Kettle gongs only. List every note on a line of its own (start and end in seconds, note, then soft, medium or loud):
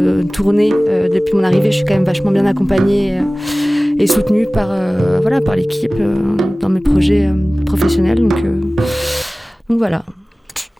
0.00 0.66 D3 medium
0.00 2.31 D4 medium
0.69 0.77 E4 soft
1.51 4.04 D3 medium
2.34 2.42 E4 soft
3.20 5.87 D4 medium
4.08 4.16 E4 soft
4.99 7.78 D3 soft
5.91 5.99 E4 soft
6.86 9.22 D4 medium
6.91 9.22 D2 medium
7.82 7.90 E4 soft